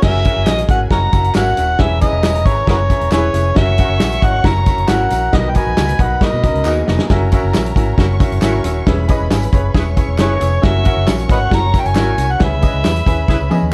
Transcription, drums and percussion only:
0.02 kick loud
0.02 snare loud
0.02 crash loud
0.02 tambourine soft
0.25 kick medium
0.25 closed hi-hat medium
0.25 tambourine medium
0.47 snare loud
0.47 clap loud
0.47 tambourine loud
0.58 closed hi-hat medium
0.69 kick loud
0.69 closed hi-hat medium
0.91 kick medium
0.91 snare loud
0.91 tambourine medium
1.13 kick medium
1.13 snare soft
1.13 closed hi-hat medium
1.13 tambourine medium
1.24 closed hi-hat soft
1.35 snare loud
1.35 clap medium
1.35 tambourine loud
1.57 closed hi-hat medium
1.57 tambourine medium
1.79 kick loud
1.79 snare loud
2.01 kick medium
2.01 closed hi-hat medium
2.01 tambourine medium
2.23 snare loud
2.23 clap loud
2.23 tambourine loud
2.35 closed hi-hat medium
2.46 kick medium
2.46 closed hi-hat medium
2.46 tambourine soft
2.67 kick loud
2.67 snare loud
2.67 tambourine medium
2.90 kick medium
2.90 snare soft
2.90 closed hi-hat medium
2.90 tambourine medium
3.01 closed hi-hat soft
3.12 snare loud
3.12 clap medium
3.12 tambourine medium
3.34 closed hi-hat medium
3.34 tambourine medium
3.56 kick loud
3.56 snare loud
3.56 tambourine soft
3.78 kick medium
3.78 closed hi-hat medium
3.78 tambourine medium
4.00 snare loud
4.00 clap loud
4.00 tambourine loud
4.12 closed hi-hat soft
4.22 kick loud
4.22 closed hi-hat medium
4.22 tambourine soft
4.44 kick medium
4.44 snare loud
4.44 tambourine medium
4.66 kick medium
4.66 snare soft
4.66 closed hi-hat medium
4.66 tambourine medium
4.78 closed hi-hat soft
4.88 snare loud
4.88 clap loud
4.88 tambourine loud
5.10 closed hi-hat medium
5.10 tambourine medium
5.33 kick loud
5.33 snare loud
5.33 tambourine soft
5.55 kick medium
5.55 closed hi-hat medium
5.55 tambourine medium
5.77 snare loud
5.77 clap loud
5.77 tambourine loud
5.89 closed hi-hat medium
5.99 kick loud
5.99 closed hi-hat medium
6.21 kick medium
6.21 snare loud
6.21 tambourine medium
6.43 kick medium
6.43 snare soft
6.43 closed hi-hat medium
6.43 tambourine medium
6.55 closed hi-hat soft
6.65 clap loud
6.65 tambourine medium
6.88 snare medium
6.88 tambourine medium
6.99 snare medium
7.10 kick loud
7.10 snare loud
7.10 tambourine soft
7.32 kick medium
7.32 closed hi-hat medium
7.32 tambourine medium
7.54 snare loud
7.54 clap loud
7.54 tambourine loud
7.66 closed hi-hat medium
7.76 kick loud
7.76 closed hi-hat medium
7.76 tambourine soft
7.98 kick loud
7.98 snare loud
7.98 tambourine medium
8.20 kick medium
8.20 snare soft
8.20 closed hi-hat medium
8.20 tambourine medium
8.32 closed hi-hat soft
8.42 snare loud
8.42 clap medium
8.42 tambourine loud
8.64 closed hi-hat medium
8.64 tambourine medium
8.87 kick loud
8.87 snare loud
9.08 kick medium
9.08 closed hi-hat medium
9.08 tambourine medium
9.31 snare loud
9.31 clap loud
9.31 tambourine loud
9.43 closed hi-hat medium
9.53 kick loud
9.53 closed hi-hat medium
9.53 tambourine soft
9.74 kick loud
9.74 snare loud
9.74 tambourine medium
9.97 kick medium
9.97 closed hi-hat medium
9.97 tambourine medium
10.19 snare loud
10.19 clap loud
10.19 tambourine loud
10.41 closed hi-hat medium
10.41 tambourine medium
10.63 kick loud
10.63 snare loud
10.63 tambourine soft
10.85 kick medium
10.85 closed hi-hat medium
10.85 tambourine medium
11.08 snare loud
11.08 clap loud
11.08 tambourine loud
11.19 closed hi-hat medium
11.29 kick loud
11.29 closed hi-hat medium
11.29 tambourine soft
11.51 kick medium
11.51 snare loud
11.51 tambourine medium
11.74 kick medium
11.74 snare soft
11.74 closed hi-hat medium
11.74 tambourine medium
11.86 closed hi-hat soft
11.95 snare loud
11.95 clap loud
11.95 tambourine loud
12.18 closed hi-hat medium
12.18 tambourine medium
12.40 kick loud
12.40 snare loud
12.40 tambourine soft
12.62 kick medium
12.62 closed hi-hat medium
12.62 tambourine medium
12.85 snare loud
12.85 clap loud
12.85 tambourine loud
12.96 closed hi-hat soft
13.07 kick loud
13.07 closed hi-hat medium
13.07 tambourine soft
13.28 kick medium
13.28 snare medium
13.28 tambourine medium
13.51 high tom medium
13.51 tambourine medium

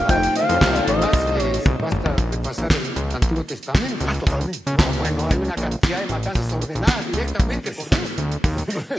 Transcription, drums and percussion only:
0.09 kick loud
0.09 closed hi-hat medium
0.23 closed hi-hat medium
0.36 closed hi-hat medium
0.49 closed hi-hat medium
0.61 kick loud
0.61 snare loud
0.61 clap loud
0.76 closed hi-hat medium
0.88 closed hi-hat medium
1.02 closed hi-hat medium
1.13 kick loud
1.13 closed hi-hat loud
1.27 closed hi-hat soft
1.40 closed hi-hat medium
1.54 closed hi-hat medium
1.66 kick loud
1.66 high tom medium
1.80 mid tom medium
1.92 mid tom medium
2.06 floor tom medium
2.18 kick medium
2.18 closed hi-hat medium
2.32 closed hi-hat medium
2.44 closed hi-hat medium
2.58 closed hi-hat medium
2.70 kick loud
2.70 snare loud
2.70 clap medium
2.84 closed hi-hat medium
2.96 closed hi-hat medium
3.10 closed hi-hat medium
3.22 kick loud
3.22 closed hi-hat medium
3.36 closed hi-hat soft
3.49 closed hi-hat medium
3.63 closed hi-hat soft
3.75 kick loud
3.75 snare loud
3.75 clap medium
3.88 closed hi-hat soft
4.00 closed hi-hat medium
4.14 closed hi-hat soft
4.27 kick loud
4.27 closed hi-hat medium
4.41 closed hi-hat medium
4.53 closed hi-hat medium
4.67 closed hi-hat medium
4.79 kick loud
4.79 snare loud
4.79 clap medium
4.93 closed hi-hat medium
5.05 closed hi-hat medium
5.19 closed hi-hat medium
5.31 kick loud
5.31 closed hi-hat medium
5.45 closed hi-hat soft
5.57 closed hi-hat medium
5.71 closed hi-hat soft
5.83 kick loud
5.83 snare loud
5.83 clap medium
5.97 closed hi-hat soft
6.09 closed hi-hat medium
6.23 closed hi-hat medium
6.35 kick medium
6.35 closed hi-hat medium
6.49 closed hi-hat soft
6.62 closed hi-hat medium
6.75 closed hi-hat medium
6.87 kick loud
6.87 snare loud
6.87 clap medium
7.02 closed hi-hat medium
7.14 closed hi-hat medium
7.28 closed hi-hat soft
7.40 kick loud
7.40 closed hi-hat medium
7.53 closed hi-hat soft
7.66 closed hi-hat medium
7.80 closed hi-hat medium
7.92 kick loud
7.92 snare loud
7.92 clap medium
8.06 closed hi-hat soft
8.18 closed hi-hat medium
8.32 closed hi-hat medium
8.44 kick loud
8.44 closed hi-hat medium
8.58 closed hi-hat medium
8.70 closed hi-hat medium

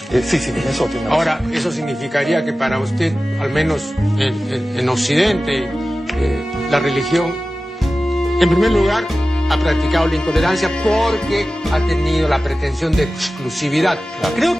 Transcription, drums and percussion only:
7.82 kick medium
7.82 closed hi-hat medium
8.24 closed hi-hat medium
8.66 closed hi-hat medium
9.08 cross-stick medium
9.08 closed hi-hat medium
9.50 closed hi-hat medium
9.93 closed hi-hat medium
10.36 kick medium
10.36 closed hi-hat medium
10.79 closed hi-hat soft
11.22 closed hi-hat medium
11.64 cross-stick medium
11.64 closed hi-hat medium
12.07 closed hi-hat soft
12.50 closed hi-hat soft
12.93 kick medium
12.93 crash medium
13.37 closed hi-hat soft
13.79 closed hi-hat soft
14.22 snare medium
14.22 closed hi-hat medium

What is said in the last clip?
Eh, sí, sí, eso tiene Ahora, eso significaría que para usted, al menos en, Occidente, eh, la religión, en primer lugar, ha practicado la intolerancia porque ha tenido la pretensión de exclusividad. Creo